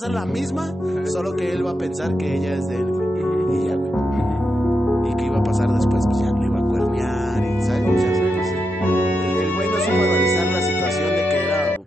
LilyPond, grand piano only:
\new Staff \with { instrumentName = "Grand piano" } { \time 4/4 \key fis \minor \tempo 4 = 63 fis,16 cis16 cis'16 fis'16 a'16 fis'16 cis16 cis'16 fis,16 cis16 cis'16 fis'16 a'16 fis'16 cis16 cis'16 | cis,16 gis,16 b16 eis'16 gis'16 eis'16 gis,16 b16 cis,16 gis,16 b16 eis'16 gis'16 eis'16 gis,16 b16 | <fis, cis' fis' a'>4 <fis, cis' fis' a'>4 <fis, cis' fis' a'>2 | }